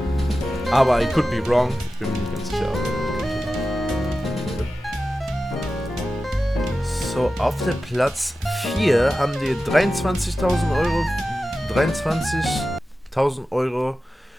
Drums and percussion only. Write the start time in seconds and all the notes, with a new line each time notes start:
0.18 snare
0.30 snare
0.41 kick, crash
0.52 snare
0.64 snare
0.75 hi-hat pedal, ride
0.87 snare
0.99 snare
1.10 ride
1.45 ride
1.57 snare
1.69 snare
1.80 hi-hat pedal, ride
2.03 snare
2.15 ride
2.38 snare
2.50 ride
2.73 snare
2.85 hi-hat pedal, ride
3.19 ride
3.42 ride
3.54 ride
3.89 hi-hat pedal, ride
4.12 kick, ride
4.24 snare
4.36 snare
4.47 snare
4.58 kick, crash
4.93 hi-hat pedal, ride
5.28 ride
5.62 ride
5.97 hi-hat pedal, ride
6.32 ride
6.67 ride
7.01 hi-hat pedal, ride
7.25 kick
7.37 ride
7.59 snare
7.71 ride
7.94 ride
8.07 hi-hat pedal, ride
8.42 ride
8.64 snare
8.76 ride
8.99 kick
9.10 hi-hat pedal, ride
9.33 ride
9.46 ride
9.58 snare
9.69 snare
9.80 snare, ride
10.03 kick
10.15 ride
10.49 hi-hat pedal, ride
10.84 ride
11.18 hi-hat pedal, ride
11.53 ride
11.75 snare
11.87 snare
12.10 snare
12.21 hi-hat pedal, mid tom
12.44 mid tom
12.55 snare, hi-hat pedal